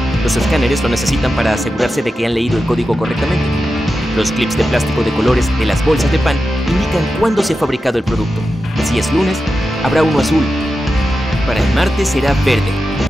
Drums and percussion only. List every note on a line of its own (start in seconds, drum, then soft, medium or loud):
0.14 kick medium
0.39 snare loud
0.39 open hi-hat medium
1.08 kick loud
1.08 open hi-hat medium
1.78 snare loud
1.78 open hi-hat medium
2.50 snare medium
2.93 high tom medium
3.19 mid tom medium
3.41 mid tom medium
3.64 floor tom medium
3.75 floor tom medium
3.88 kick loud
3.88 open hi-hat soft
3.88 splash medium
4.59 snare loud
4.59 open hi-hat medium
5.17 snare soft
5.28 kick loud
5.28 open hi-hat medium
5.73 kick loud
5.97 snare medium
5.97 open hi-hat medium
6.67 kick loud
6.67 open hi-hat medium
7.37 snare loud
7.37 open hi-hat medium
8.08 kick medium
8.08 open hi-hat medium
8.77 snare loud
8.77 open hi-hat medium
9.47 kick loud
9.47 open hi-hat soft
10.16 snare loud
10.16 open hi-hat soft
10.87 kick loud
10.87 open hi-hat soft
11.33 kick loud
11.58 snare loud
11.58 open hi-hat medium
12.28 kick loud
12.28 open hi-hat medium
12.98 snare loud
12.98 open hi-hat medium